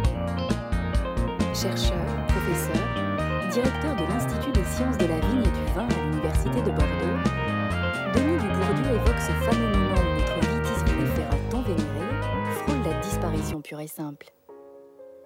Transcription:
<<
  \new Staff \with { instrumentName = "Clean electric guitar" } { \time 5/4 \key f \dorian \tempo 4 = 133 c''16 d''8 c''16 ees''16 d''8 bes'16 d''16 c''8 bes'16 c''8 d''16 c''16 d''8 bes'16 ees''16 | r16 aes'16 f'16 g'8 bes'16 d''8 ees''16 c''16 d''8 ees''16 g''8 ees''16 f''16 ees''8 c''16 | d''16 ees''8 c''16 ees''8 bes'16 d''16 c''8 d''16 ees''16 bes'8 c''16 g'8 bes'16 c''16 f''16 | r16 aes'16 f'16 g'8 bes'16 d''8 ees''16 c''16 d''8 ees''16 g''8 ees''16 f''16 ees''8 c''16 |
d''16 ees''8 c''16 ees''8 bes'16 d''16 c''8 d''16 ees''16 bes'8 c''16 g'8 bes'16 c''16 f''16 | bes'8 r16 ces''16 aes'8 ces''8 ees''16 ces''16 bes'16 aes'16 aes'8 ees''16 ces''8 bes'16 g'8 | }
  \new Staff \with { instrumentName = "Trumpet" } { \time 5/4 \key f \dorian r1 r4 | bes'8. c''16 d''4 ees''8. c''16 bes'8 g'4 r8 | r1 r4 | c''8. d''16 ees''4 f''8. d''16 c''8 aes'4 r8 |
bes'8. c''16 d''4 c''4 bes'4. r8 | r4. aes'16 bes'16 ces''8. g'16 aes'4. r8 | }
  \new Staff \with { instrumentName = "Clean electric guitar" } { \time 5/4 \key f \dorian << { r8 bes16 c'16 aes8 ees'4. aes8 c'4 c'8 | <c' ees' g'>8 c'8 g'4 ees'4 g'8 ees'8 <c' ees'>8 c'8 | <c' ees' g'>8 c'8 g'4 ees'4 g'8 ees'4. | <aes bes ees'>8 aes8 ees'4 bes4 ees'8 bes8 <aes bes ees'>8 aes8 |
<c' ees' g'>8 c'8 g'4 ees'4 g'8 ees'8 <c' ees' g'>8 c'8 | r4 ces'8 ees'4 ees'4 ees'4. | } \\ { <bes, ees>2 f,2 bes,4 | ees,4. ees4 bes,4. ees,4 | ees,4. ees4 bes,2 ees,8 | f,4. f4 c4. f,4 |
ees,4. ees4 bes,4. ees,4 | aes,8 ees4. ees4 ees4 aes,8 ees8 | } >> }
  \new Staff \with { instrumentName = "Picked electric bass" } { \clef bass \time 5/4 \key f \dorian bes,,16 f,8. bes,,16 r16 f,8 r8 bes,16 r16 f,16 bes,,16 bes,8. d,8. | ees,8 ees,8 bes,,8 g,8 ees,8 r8 ees,8. ees,8 c16 ees,16 r16 | ees,8 ees,8 bes,,8 g,8 ees,8 r8 ees,8. ees,8 c16 ees,8 | f,8 f,8 c,8 aes,8 f,8 r8 f,8. f,8 d16 bes,,8 |
ees,8 ees,8 bes,,8 g,8 ees,8 r8 ees,8. ees,8 c16 ees,16 r16 | aes,,8 r16 aes,,8 aes,,16 r16 aes,,8 aes,8 r16 ees,8 ces,16 r16 aes,,8 d,8 | }
  \new DrumStaff \with { instrumentName = "Drums" } \drummode { \time 5/4 <hh bd>8 hh8 <hh sn>8 <hh bd>8 <hh bd>8 <hh bd>8 <hh sn>8 hh8 <hh bd>8 <hh sn>8 | <cymc bd>8 <hh sn>8 <hh sn>8 hh8 hh8 hh8 <hh sn>8 hh8 hh8 hh8 | <hh bd>8 <hh sn>8 <hh sn>8 <hh bd>8 <hh bd>8 <hh bd>8 <hh sn>8 hh8 <hh bd>8 hh8 | <hh bd>8 hh8 <hh sn>8 hh8 hh8 <hh sn>8 <hh sn>8 hh8 <hh sn>8 hh8 |
<hh bd>8 <hh sn>8 <hh sn>8 <hh bd>8 <hh bd>8 <hh bd>8 <hh sn>8 hh8 \tuplet 3/2 { <bd sn>8 toml8 tomfh8 } | <cymc bd>8 <hh bd>8 <hh sn>8 hh8 hh8 hh8 <hh sn>8 hh8 hh8 <hh sn>8 | }
>>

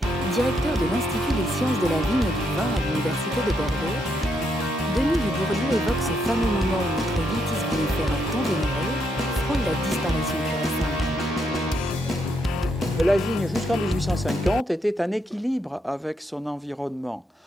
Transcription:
<<
  \new Staff \with { instrumentName = "Overdriven electric guitar" } { \clef bass \time 4/4 \key f \lydian \tempo 4 = 164 <f, c f>8 <f, c f>8 <f, c f>8 <f, c f>8 <f, c f>8 <f, c f>8 <f, c f>8 <g, d g>8 | <g, d g>8 <g, d g>8 <g, d g>8 <g, d g>8 <g, d g>8 <g, d g>8 <g, d g>8 <c g c'>8 | <c g c'>8 <c g c'>8 <c g c'>8 <c g c'>8 <c g c'>8 <c g c'>8 <c g c'>8 <ees bes ees'>8 | <ees bes ees'>8 <ees bes ees'>8 <ees bes ees'>8 <ees bes ees'>8 <ees bes ees'>8 <ees bes ees'>8 <ees bes ees'>8 <ees bes ees'>8 |
<f, c f>8 <f, c f>8 <f, c f>8 <f, c f>8 <f, c f>8 <f, c f>8 <f, c f>8 <g, d g>8 | <g, d g>8 <g, d g>8 <g, d g>8 <g, d g>8 <g, d g>8 <g, d g>8 <g, d g>8 <c g c'>8 | <c g c'>8 <c g c'>8 <c g c'>8 <c g c'>8 <c g c'>8 <c g c'>8 <c g c'>8 <ees bes ees'>8 | <ees bes ees'>8 <ees bes ees'>8 <ees bes ees'>8 <ees bes ees'>8 <ees bes ees'>8 <ees bes ees'>8 <ees bes ees'>8 <ees bes ees'>8 |
r1 | r1 | }
  \new Staff \with { instrumentName = "Overdriven electric guitar" } { \clef bass \time 4/4 \key f \lydian <f, c f>8 <f, c f>8 <f, c f>8 <f, c f>8 <f, c f>8 <f, c f>8 <f, c f>8 <g, d g>8 | <g, d g>8 <g, d g>8 <g, d g>8 <g, d g>8 <g, d g>8 <g, d g>8 <g, d g>8 <c g c'>8 | <c g c'>8 <c g c'>8 <c g c'>8 <c g c'>8 <c g c'>8 <c g c'>8 <c g c'>8 <ees bes ees'>8 | <ees bes ees'>8 <ees bes ees'>8 <ees bes ees'>8 <ees bes ees'>8 <ees bes ees'>8 <ees bes ees'>8 <ees bes ees'>8 <ees bes ees'>8 |
<f, c f>8 <f, c f>8 <f, c f>8 <f, c f>8 <f, c f>8 <f, c f>8 <f, c f>8 <g, d g>8 | <g, d g>8 <g, d g>8 <g, d g>8 <g, d g>8 <g, d g>8 <g, d g>8 <g, d g>8 <c g c'>8 | <c g c'>8 <c g c'>8 <c g c'>8 <c g c'>8 <c g c'>8 <c g c'>8 <c g c'>8 <ees bes ees'>8 | <ees bes ees'>8 <ees bes ees'>8 <ees bes ees'>8 <ees bes ees'>8 <ees bes ees'>8 <ees bes ees'>8 <ees bes ees'>8 <ees bes ees'>8 |
<f, c f>8 <f, c>8 <f, c>8 <f, c>8 <f, c f>8 <f, c>8 <f, c>8 <g, d g>8 | <g, d g>8 <g, d>8 <g, d>8 <g, d g>8 <g, d>8 <g, d>8 <g, d>8 <c g c'>8 | }
  \new Staff \with { instrumentName = "Picked electric bass" } { \clef bass \time 4/4 \key f \lydian f,,4 f,,8 f,,8 f,,8 f,,8 f,,8 g,,8 | g,,4 g,,8 g,,8 g,,8 g,,8 b,,8 c,8 | c,4 c,8 c,8 c,8 c,8 d,8 ees,8 | ees,4 ees,8 ees,8 ees,8 ees,8 ees,8 ees,8 |
f,,4 f,,8 f,,8 f,,8 f,,8 a,,8 g,,8 | g,,4 g,,8 g,,8 g,,8 g,,8 g,,8 c,8 | c,4 c,8 c,8 c,8 c,8 d,8 ees,8 | ees,4 ees,8 ees,8 ees,8 ees,8 ees,8 ees,8 |
f,,8 f,,8 f,,8 f,,8 f,,8 f,,8 a,,8 g,,8 | g,,8 g,,8 g,,8 g,,8 g,,8 g,,8 g,8 c,8 | }
  \new DrumStaff \with { instrumentName = "Drums" } \drummode { \time 4/4 <hho bd>8 hho8 hho8 <hho bd>8 <hho bd>8 hho8 hho8 <hho bd>8 | hho8 hho8 hho8 <hho bd>8 <hho bd>8 hho8 hho8 <hho bd>8 | hho8 hho8 hho8 <hho bd>8 <hho bd>8 hho8 hho8 <hho bd>8 | hho8 hho8 hho8 <hho bd>8 <hho bd>8 hho8 sn8 sn8 |
<hho bd>8 hho8 <hho sn>8 <hho bd>8 <hho bd>8 hho8 <hho sn>8 <hho bd>8 | hho8 hho8 <hho sn>8 <hho bd>8 <hho bd>8 hho8 <hho sn>8 <hho bd>8 | hho8 hho8 <hho sn>8 <hho bd>8 <hho bd>8 hho8 <hho sn>8 <hho bd>8 | hho8 hho8 <hho sn>8 <hho bd>8 <bd sn>8 sn8 sn8 sn8 |
<cymc bd>8 hho8 <hho sn>8 hho8 <hho bd>8 <hho bd>8 <hho sn>8 <hho bd>8 | hho8 hho8 <hho sn>8 hho8 <hho bd>8 <hho bd>8 <hho sn>8 <hho bd>8 | }
>>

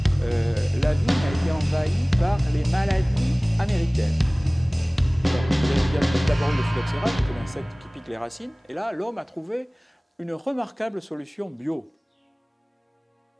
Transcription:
<<
  \new Staff \with { instrumentName = "Fingered electric bass" } { \clef bass \time 4/4 \key e \mixolydian \tempo 4 = 116 fis,,8 fis,,8 fis,,8 fis,,8 fis,,8 e,,8 fis,,8 fis,,8 | b,,8 b,,8 b,,8 b,,8 b,,8 a,,8 b,,8 dis,8 | e,,8 e,,8 e,,8 e,,8 e,,8 d,8 e,,8 e,,8 | a,,1~ |
a,,1 | }
  \new DrumStaff \with { instrumentName = "Drums" } \drummode { \time 4/4 <hho bd>8 hho8 hho8 <hho bd>8 <hho sn>8 hho8 hho8 hho8 | <hho bd>8 hho8 hho8 <hho bd>8 hho8 hho8 hho8 hho8 | <hho bd>8 hho8 hho8 <hho bd>8 sn8 sn16 sn16 <bd sn>8 sn16 sn16 | <cymc bd>4 r8 sn16 bd16 r4 r4 |
r4 r4 r4 r4 | }
>>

